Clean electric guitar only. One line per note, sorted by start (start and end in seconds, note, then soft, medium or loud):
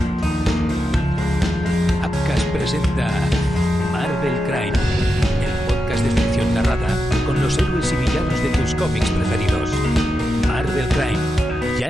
0.00 0.70 F3 medium
0.00 0.45 A#3 soft
0.00 0.21 D#4 medium
0.23 0.99 D#4 medium
0.46 0.99 A#3 medium
0.70 0.93 F3 medium
0.94 1.40 F3 medium
1.17 1.64 G#3 medium
1.41 1.87 F3 medium
1.65 2.35 G#3 medium
1.89 2.59 F3 medium
2.13 4.02 C#4 medium
2.36 3.07 G#3 medium
2.60 2.82 F3 medium
2.84 3.30 F3 medium
3.08 3.54 G#3 medium
3.32 3.79 F3 medium
3.55 4.26 G#3 medium
3.80 4.49 F3 medium
4.03 4.79 C#4 medium
4.27 4.79 G#3 medium
4.50 4.73 F3 medium
4.74 4.97 F#3 medium
4.97 5.45 F#3 medium
5.22 5.68 C#4 medium
5.46 6.63 F#3 medium
5.69 6.15 C#4 medium
5.93 6.39 A#3 medium
6.17 6.69 C#4 medium
6.40 6.69 A#3 medium
6.64 6.87 F#3 medium
6.87 7.34 F#3 medium
7.11 7.58 D#4 medium
7.35 8.53 F#3 medium
7.59 8.06 D#4 medium
7.83 8.29 B3 medium
8.07 9.00 D#4 medium
8.30 8.59 B3 medium
8.53 8.77 F#3 medium
8.77 9.24 F#3 medium
9.01 9.48 D#4 medium
9.24 10.43 F#3 medium
9.48 9.96 D#4 medium
9.72 9.84 G#3 medium
9.84 10.19 A#3 medium
9.96 10.48 D#4 medium
10.20 10.48 A#3 medium
10.43 10.67 F#3 medium
10.67 11.14 F#3 medium
10.90 11.38 D#4 medium
11.14 11.80 F#3 medium
11.38 11.50 C#4 medium
11.50 11.80 D#4 medium
11.61 11.80 B3 medium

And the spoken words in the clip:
Upcast presenta Marvel Crime, el podcast de ficción narrada con los héroes y villanos de tus cómics preferidos. Marvel Crime, ya